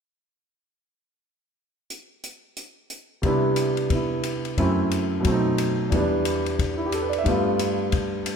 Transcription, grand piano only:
3.22 C3 G3 B3
3.26 D4 E4
3.91 B3 E4
4.58 F#2 F#3 A3 C4 E4
5.20 B2 F#3
5.25 A3 C4
5.31 D#4
5.90 E2 E3 G3 B3
5.95 D4
6.77 E4
6.86 G4
6.94 A4
7.02 B4
7.10 D5
7.18 E5
7.24 G2 G3 A3
7.28 B3 F4

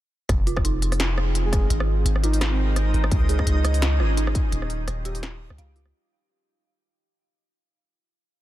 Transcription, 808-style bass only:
0.29 F1
1.70 G#1
2.05 G#1
2.94 G#1
3.12 C#2
3.47 C#2
4.00 G#1
4.52 D#1
4.88 D#1
5.50 C#2
5.58 C#2

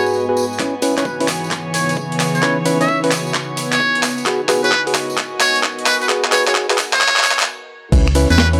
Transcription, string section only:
Already playing: B3 F#4 D#5 G#5
0.82 E3
1.05 C#5
4.42 F#4
4.57 D#5
8.02 E3
8.09 C#5

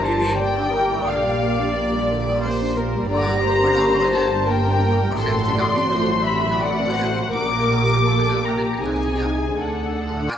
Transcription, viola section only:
Already playing: G4
0.03 D3
0.21 G3
0.39 A#3
0.57 D4
0.74 A#3
0.91 G3
1.10 D3
1.26 G3
1.44 A#3
1.60 D4
1.78 A#3
1.95 G3
2.12 D3
2.29 G3
2.46 A#3
2.62 D4
2.79 A#3
2.95 G3
3.11 D3 G4
3.28 G3
3.45 A#3
3.63 D4
3.79 A#3
3.96 G3
4.14 D3
4.30 G3
4.48 A#3
4.66 D4
4.83 A#3
5.02 G3
5.20 C3 F#4
5.38 F#3
5.56 A3
5.75 C4
5.92 A3
6.11 F#3
6.29 C3
6.44 F#3
6.60 A3
6.78 C4
6.98 A3
7.17 F#3
7.36 A#3 G4
8.83 D#4 G#4
9.61 D4 A4

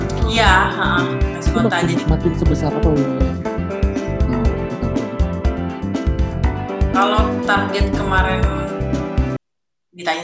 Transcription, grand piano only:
Already playing: A3 B3 D4 F4
0.46 B2 G3 D4 E4
0.96 B2 G3 D4 E4
1.46 B2 G3 D4 E4
1.95 G3 B3 D4 E4
2.45 G3 A3 C4 E4
2.96 G3 A3 C4 E4
3.45 G3 A3 C4 E4
3.95 G3 A3 C4 D#4
4.02 E4
4.44 G3 A3 C4 E4
4.95 G3 A3 C4 E4
5.44 G3 A3 C4 F4
5.94 G3 A3 C4 E4
6.44 A3 B3 D4 F#4
6.94 A3 B3 D#4 F#4
7.01 E4
7.44 F#3 A3 B3 D4
7.94 F3 A3 B3 D4
8.44 E3 G3 B3 C4
8.51 D4
8.92 E3 G3 B3 C#4
9.00 D4

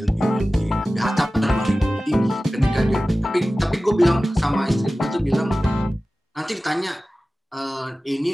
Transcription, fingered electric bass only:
0.08 A1
0.40 G#1
0.55 A1
1.04 muted fingered electric bass stroke
1.18 muted fingered electric bass stroke
1.36 A2
1.68 G2
1.81 G2
2.14 A2
2.63 A1
2.77 G1
2.95 G#1
3.08 A1
3.59 G1
3.91 muted fingered electric bass stroke
4.05 C2
4.37 A1
4.70 A2
5.01 muted fingered electric bass stroke
5.19 A1
5.50 G#1
5.65 A1

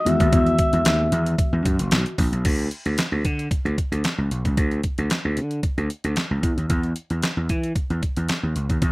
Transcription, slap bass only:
0.06 E2
0.20 D#2
0.33 E2
0.73 E2
0.86 D#2
1.12 E2
1.53 E2
1.66 F#2
1.79 F#1
1.91 B1
2.18 A#1
2.32 B1
2.45 D2
2.86 D2
3.12 D2
3.25 D3
3.65 D2
3.92 D2
4.18 C#2
4.31 B1
4.45 C#2
4.57 D2
4.98 D2
5.25 D2
5.37 D3
5.78 D2
6.04 D2
6.31 C#2
6.43 E2
6.57 D#2
6.70 E2
7.10 E2
7.37 E2
7.50 E3
7.90 E2
8.17 E2
8.43 D#2
8.56 C#2
8.70 D#2
8.82 E2

